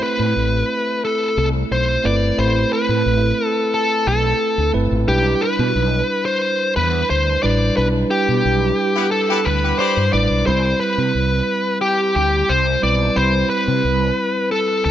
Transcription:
Already playing: tine electric piano A3 C4 E4 B5
0.03 lead electric guitar B4
0.19 fretless electric bass A2
0.36 fretless electric bass A1
1.05 lead electric guitar A4
1.37 fretless electric bass C2, lead electric guitar A4
1.71 fretless electric bass B1, lead electric guitar C5
2.04 fretless electric bass G1, tine electric piano A3 C4 E4 B4, lead electric guitar D5
2.38 fretless electric bass A1, tine electric piano A3 C4 E4 B5, lead electric guitar C5
2.73 lead electric guitar B4
2.88 fretless electric bass A2
3.06 fretless electric bass A1
3.46 lead electric guitar A4
3.74 lead electric guitar A4
4.07 fretless electric bass B1, lead electric guitar A4
4.58 fretless electric bass D2
4.73 fretless electric bass G1, tine electric piano A3 C4 E4 B4
4.91 fretless electric bass A1
5.07 fretless electric bass B1, tine electric piano G3 D4 E4 B4, lead electric guitar G4
5.41 lead electric guitar B4
5.59 fretless electric bass B2
5.75 fretless electric bass B1
6.26 lead electric guitar C5
6.76 fretless electric bass E2, lead electric guitar B4
7.10 fretless electric bass D2, lead electric guitar C5
7.43 fretless electric bass A1, tine electric piano G3 D4 E4 B4, lead electric guitar D5
7.77 fretless electric bass B1, tine electric piano G3 D4 E4 B4, lead electric guitar B4
8.11 lead electric guitar G4
8.28 fretless electric bass B2
8.45 fretless electric bass B1
8.96 horn section B3 E4 G4 B4
9.11 lead electric guitar A4
9.29 horn section B3 E4 G4 B4
9.45 fretless electric bass D2, lead electric guitar B4
9.63 horn section B3 E4 G4 B4
9.79 horn section G4 B4 D5 B5, lead electric guitar C5
9.97 fretless electric bass G2
10.12 fretless electric bass A1, tine electric piano G3 D4 E4 B4, lead electric guitar D5
10.30 fretless electric bass B1
10.46 fretless electric bass C2, tine electric piano G3 C4 E4 B5, lead electric guitar C5
10.80 lead electric guitar B4
10.98 fretless electric bass C3
11.15 fretless electric bass C2
11.81 lead electric guitar G4
12.16 fretless electric bass D2, lead electric guitar G4
12.49 fretless electric bass C2, lead electric guitar C5
12.82 fretless electric bass B1, tine electric piano G3 C4 E4 B4, lead electric guitar D5
13.15 fretless electric bass C2, tine electric piano G3 C4 E4 B5, lead electric guitar C5
13.50 lead electric guitar B4
13.67 fretless electric bass C3
13.84 fretless electric bass C2
14.51 lead electric guitar A4
14.85 fretless electric bass D2, lead electric guitar A4

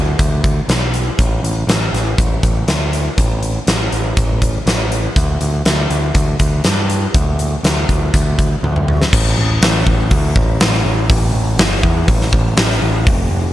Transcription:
Already playing: picked electric bass D2
0.19 picked electric bass D2, kick, closed hi-hat
0.44 kick, closed hi-hat
0.68 picked electric bass B1, snare, closed hi-hat
0.94 closed hi-hat
1.19 picked electric bass A1, kick, closed hi-hat
1.43 picked electric bass A1, closed hi-hat
1.67 picked electric bass A1, snare, closed hi-hat
1.93 picked electric bass A1, snare, closed hi-hat
2.18 picked electric bass A1, kick, closed hi-hat
2.43 picked electric bass A1, kick, closed hi-hat
2.67 picked electric bass D2, snare, closed hi-hat
2.93 closed hi-hat
3.18 picked electric bass A1, kick, closed hi-hat
3.43 closed hi-hat
3.67 picked electric bass A1, snare, closed hi-hat
3.92 picked electric bass A1, closed hi-hat
4.17 picked electric bass A1, kick, closed hi-hat
4.42 kick, closed hi-hat
4.66 picked electric bass A1, snare, closed hi-hat
4.92 closed hi-hat
5.16 picked electric bass D2, kick, closed hi-hat
5.41 picked electric bass D2, closed hi-hat
5.65 picked electric bass D2, snare, closed hi-hat
5.90 picked electric bass D2, closed hi-hat
6.14 picked electric bass D2, kick, closed hi-hat
6.40 picked electric bass D2, kick, closed hi-hat
6.64 picked electric bass G2, snare, closed hi-hat
6.90 closed hi-hat
7.14 picked electric bass D2, kick, closed hi-hat
7.39 closed hi-hat
7.63 picked electric bass D2, snare, closed hi-hat
7.89 picked electric bass D2, kick, closed hi-hat
8.14 picked electric bass D2, kick, closed hi-hat
8.39 kick, closed hi-hat
8.63 picked electric bass D2, high tom
8.76 mid tom
8.88 mid tom
9.02 snare
9.13 picked electric bass A1, kick, crash
9.38 picked electric bass A1
9.61 picked electric bass A1, snare, open hi-hat
9.86 picked electric bass A1, kick
10.11 picked electric bass D2, kick, open hi-hat
10.36 picked electric bass A1, kick
10.60 picked electric bass A1, snare, open hi-hat
10.73 snare
10.85 picked electric bass A1
11.10 picked electric bass A1, kick, open hi-hat
11.33 picked electric bass A1
11.57 picked electric bass G1, snare, open hi-hat
11.83 picked electric bass E2, kick
12.08 picked electric bass A1, kick, open hi-hat
12.21 snare
12.32 picked electric bass A1, kick
12.57 picked electric bass A1, snare, open hi-hat
12.71 snare
12.82 picked electric bass A1
13.07 picked electric bass F1, kick, open hi-hat
13.31 picked electric bass F1

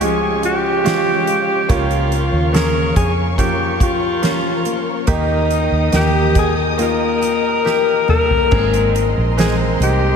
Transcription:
Already playing: fingered electric bass C#2, steel-string acoustic guitar C#3 G#3 C#4 G#4, grand piano C#3 D#4, string section G#3 C#5 F5 C#6
0.00 steel-string acoustic guitar F3, grand piano G#3 C#4 F4, alto saxophone G#4, closed hi-hat
0.43 steel-string acoustic guitar F4, alto saxophone G4, closed hi-hat
0.84 grand piano G#3 C#4 F4, steel-string acoustic guitar C#4, snare, closed hi-hat
1.27 steel-string acoustic guitar G#3, closed hi-hat
1.69 fingered electric bass C#2, steel-string acoustic guitar C#3, grand piano C#3 A#3 C#4 F4, alto saxophone F4, string section A#4 C#6, kick, closed hi-hat
1.91 closed hi-hat
2.12 steel-string acoustic guitar C#4, closed hi-hat
2.32 fingered electric bass D#2
2.53 grand piano A#3 C#4 G#4, steel-string acoustic guitar A#3, alto saxophone A#4, snare, closed hi-hat
2.96 fingered electric bass F2, steel-string acoustic guitar C#4, alto saxophone G#4, kick, closed hi-hat
3.38 steel-string acoustic guitar F3, grand piano A#3 C#4 F4, alto saxophone G4, kick, closed hi-hat
3.80 steel-string acoustic guitar F4, alto saxophone F4, kick, closed hi-hat
4.22 grand piano A#3 C#4 F4, steel-string acoustic guitar C#4, snare, closed hi-hat
4.65 steel-string acoustic guitar A#3, closed hi-hat
5.07 fingered electric bass D#2, steel-string acoustic guitar D#3, grand piano D#3 A#3 D#4 G4, string section D#5 G5 D#6, kick, closed hi-hat
5.11 alto saxophone D#4
5.50 steel-string acoustic guitar D#4, closed hi-hat
5.72 fingered electric bass D#2
5.92 fingered electric bass D#2, grand piano A#3 D#4 G5, steel-string acoustic guitar A#3, alto saxophone G4, snare, closed hi-hat
6.35 steel-string acoustic guitar D#4, alto saxophone G#4, kick, closed hi-hat
6.78 grand piano A#3 D#4 F4, steel-string acoustic guitar A#3, closed hi-hat
6.82 alto saxophone A#4
7.21 steel-string acoustic guitar G4, closed hi-hat
7.65 grand piano A#3 D#4 G4, snare
8.08 steel-string acoustic guitar A#3, alto saxophone A#4, mid tom
8.30 floor tom
8.51 fingered electric bass G#1, grand piano G#2 A#3 C4 G#4, steel-string acoustic guitar G#3, string section A#4 D#5 A#5 C6, kick, crash
8.74 closed hi-hat
8.95 steel-string acoustic guitar D#4, closed hi-hat
9.17 fingered electric bass A#1
9.37 grand piano G#3 A#3 C4, steel-string acoustic guitar C4, alto saxophone G#4, snare, closed hi-hat
9.80 fingered electric bass C2, steel-string acoustic guitar D#4, alto saxophone G4, closed hi-hat

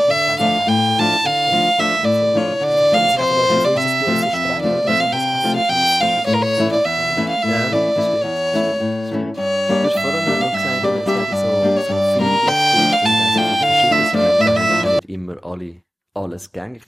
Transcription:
Already playing: violin D5
0.08 nylon-string guitar D3, violin E5
0.39 nylon-string guitar F3 A3 D4 F4, violin F5
0.67 nylon-string guitar A2, violin G5
0.99 nylon-string guitar F3 A3 D4 F4, violin A5
1.24 nylon-string guitar D3, violin F5
1.52 nylon-string guitar F3 A3 D4 F4
1.78 nylon-string guitar F3 A3 D4 F4, violin E5
2.03 nylon-string guitar A2, violin D5
2.35 nylon-string guitar F3 A3 D4 F4, violin C#5
2.60 nylon-string guitar D3, violin D5
2.92 nylon-string guitar F3 A3 D4 F4, violin F5
3.19 nylon-string guitar F2, violin C5
3.49 nylon-string guitar F3 A3 C4 F4
3.64 violin D5
3.75 nylon-string guitar C3, violin E5
4.07 nylon-string guitar F3 A3 C4 F4
4.22 violin F5
4.33 nylon-string guitar F2, violin E5
4.63 nylon-string guitar F3 A3 C4 F4, violin D5
4.87 nylon-string guitar F3 A3 C4 F4, violin E5
5.00 violin F5
5.12 nylon-string guitar C3, violin G5
5.42 nylon-string guitar F3 A3 C4 F4
5.56 violin F5
5.69 nylon-string guitar F2, violin G5
6.00 nylon-string guitar F3 A3 C4 F4, violin F5
6.26 nylon-string guitar A2, violin C#5
6.33 violin A#4
6.42 violin C#5
6.58 nylon-string guitar E3 A3 C#4 E4
6.73 violin D5
6.85 nylon-string guitar E2, violin E5
7.17 nylon-string guitar E3 A3 C#4 E4
7.29 violin F5
7.42 nylon-string guitar A2, violin E5
7.72 nylon-string guitar E3 A3 C#4 E4, violin D5
7.96 nylon-string guitar E3 A3 C#4 E4
8.21 nylon-string guitar E2, violin C#5
8.53 nylon-string guitar E3 A3 C#4 E4
8.80 nylon-string guitar A2
9.11 nylon-string guitar E3 A3 C#4 E4
9.37 nylon-string guitar G2, violin C#5
9.69 nylon-string guitar G3 A#3 D4 G4
9.84 violin D5
9.94 nylon-string guitar G2, violin E5
10.26 nylon-string guitar G3 A#3 D4 G4
10.41 violin F5
10.53 nylon-string guitar G2, violin E5
10.81 nylon-string guitar G3 A#3 D4 G4, violin D5
11.06 nylon-string guitar G3 A#3 D4 G4, violin E5
11.19 violin E5
11.31 nylon-string guitar G2, violin D5
11.62 nylon-string guitar G3 A#3 D4 G4
11.77 violin C#5
11.89 nylon-string guitar G2, violin D5
12.19 nylon-string guitar G3 A#3 D4 G4, violin A#4
12.46 nylon-string guitar D3, violin G5
12.76 nylon-string guitar F3 A3 D4 F4
12.92 violin F5
13.03 nylon-string guitar A2, violin A5
13.34 nylon-string guitar F3 A3 D4 F4, violin G5
13.61 nylon-string guitar D3, violin F5
13.89 nylon-string guitar F3 A3 D4 F4, violin E5
14.13 nylon-string guitar F3 A3 D4 F4
14.17 violin D5
14.38 nylon-string guitar A2, violin E5
14.47 violin D5
14.56 violin E5
14.69 nylon-string guitar F3 A3 D4 F4
14.86 violin D5
14.96 nylon-string guitar D3

